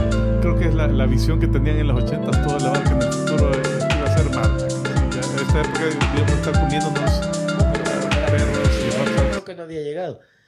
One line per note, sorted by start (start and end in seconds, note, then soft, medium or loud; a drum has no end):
0.00 2.03 A1 medium
0.00 2.29 B2 medium
0.00 2.31 C3 medium
0.00 2.29 G3 medium
0.00 2.02 A3 medium
0.00 4.13 A3 medium
0.00 2.02 E4 medium
0.00 2.29 E4 medium
0.00 1.77 G4 medium
0.00 1.78 A4 medium
0.00 1.78 C5 medium
0.00 0.14 D5 medium
0.11 0.91 C5 medium
0.11 high agogo medium
0.11 shaker medium
1.96 2.07 A4 medium
1.96 2.07 D5 medium
2.07 2.22 B4 medium
2.07 2.22 E5 medium
2.23 2.48 G4 medium
2.23 2.35 C5 medium
2.31 4.13 D3 medium
2.31 8.34 D3 medium
2.31 4.15 F#3 medium
2.31 4.13 C4 medium
2.31 6.24 C4 medium
2.31 4.14 E4 medium
2.31 4.15 F#4 medium
2.31 4.14 F#4 medium
2.31 2.82 F#5 loud
2.31 kick loud
2.31 high agogo medium
2.31 shaker medium
2.36 2.42 C5 medium
2.42 4.18 D5 medium
2.49 shaker medium
2.59 open hi-hat soft
2.59 shaker medium
2.74 cross-stick medium
2.74 high agogo medium
2.74 shaker medium
2.86 3.41 D5 loud
2.86 kick loud
2.86 low woodblock medium
2.86 shaker medium
3.01 high agogo medium
3.01 shaker medium
3.12 open hi-hat medium
3.12 shaker loud
3.27 high agogo medium
3.27 shaker medium
3.38 3.81 C5 loud
3.38 kick loud
3.38 shaker medium
3.53 cross-stick medium
3.53 shaker soft
3.64 cross-stick loud
3.64 open hi-hat medium
3.64 high agogo medium
3.64 shaker medium
3.80 4.20 E5 loud
3.80 shaker medium
3.91 kick medium
3.91 clap loud
3.91 high agogo medium
3.91 low woodblock medium
3.91 shaker medium
4.06 cross-stick medium
4.06 mid tom medium
4.06 shaker medium
4.15 6.23 C3 medium
4.15 9.39 G3 medium
4.15 6.23 C4 medium
4.15 9.39 D4 medium
4.15 8.35 E4 medium
4.15 6.24 E4 medium
4.15 6.25 C5 medium
4.15 4.33 D5 medium
4.15 kick medium
4.15 open hi-hat medium
4.15 shaker medium
4.20 6.25 D5 medium
4.33 5.08 C5 medium
4.33 high agogo medium
4.33 shaker soft
4.44 kick loud
4.44 high agogo medium
4.44 shaker medium
4.59 shaker medium
4.70 open hi-hat soft
4.70 shaker medium
4.85 cross-stick medium
4.85 high agogo medium
4.85 shaker medium
4.96 kick medium
4.96 low woodblock medium
4.96 shaker medium
5.12 high agogo medium
5.12 shaker medium
5.23 5.47 B5 medium
5.23 open hi-hat medium
5.23 shaker loud
5.38 high agogo medium
5.38 shaker medium
5.49 5.74 A5 medium
5.49 kick loud
5.49 shaker medium
5.64 cross-stick medium
5.64 shaker medium
5.75 6.00 G5 medium
5.75 cross-stick loud
5.75 open hi-hat medium
5.75 high agogo medium
5.75 shaker medium
5.91 shaker medium
6.01 6.26 E5 medium
6.01 kick medium
6.01 clap loud
6.01 high agogo medium
6.01 low woodblock medium
6.01 shaker medium
6.17 cross-stick loud
6.17 mid tom medium
6.17 shaker soft
6.26 8.33 E3 medium
6.26 8.36 E3 medium
6.26 8.35 D4 medium
6.26 8.34 E4 medium
6.26 8.35 G4 medium
6.26 6.30 D5 medium
6.26 kick medium
6.26 cross-stick medium
6.26 open hi-hat medium
6.26 shaker medium
6.31 8.36 D5 medium
6.43 high agogo medium
6.43 shaker soft
6.54 6.98 G5 loud
6.54 kick loud
6.54 noise sweep medium
6.54 high agogo medium
6.54 shaker medium
6.70 shaker medium
6.81 open hi-hat soft
6.81 shaker medium
6.95 cross-stick medium
6.95 high agogo medium
6.95 shaker medium
7.01 7.09 E5 medium
7.07 7.62 D5 loud
7.07 kick loud
7.07 low woodblock medium
7.07 shaker medium
7.22 high agogo medium
7.22 shaker medium
7.33 open hi-hat medium
7.33 shaker loud
7.48 high agogo medium
7.48 shaker medium
7.60 7.86 E5 loud
7.60 kick loud
7.60 shaker medium
7.75 cross-stick medium
7.75 shaker medium
7.86 8.14 E5 loud
7.86 cross-stick loud
7.86 open hi-hat medium
7.86 high agogo medium
7.86 shaker medium
8.01 shaker medium
8.12 8.56 D5 loud
8.12 kick medium
8.12 clap loud
8.12 high agogo medium
8.12 low woodblock medium
8.12 shaker medium
8.27 cross-stick medium
8.27 mid tom medium
8.27 shaker medium
8.36 9.39 C3 medium
8.36 9.39 A3 medium
8.36 9.39 E4 medium
8.36 9.39 G4 medium
8.36 9.39 A4 medium
8.36 kick medium
8.36 open hi-hat medium
8.36 shaker medium
8.41 9.39 C5 medium
8.54 9.39 C5 medium
8.54 high agogo medium
8.54 shaker soft
8.65 kick loud
8.65 high agogo medium
8.65 shaker medium
8.80 shaker medium
8.91 open hi-hat soft
8.91 shaker medium
9.06 cross-stick medium
9.06 high agogo medium
9.06 shaker medium
9.17 kick medium
9.17 low woodblock medium
9.17 shaker medium
9.33 high agogo medium
9.33 shaker medium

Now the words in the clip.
creo que es la, la visión que tenían en los ochentas toda la marca en el futuro. eh, Esto iba a ser Mad Max. Sí, ya a esta época íbamos a estar comiéndonos No, pero, Ah, pero espérate, perros y a Eso ratas. creo que no había llegado.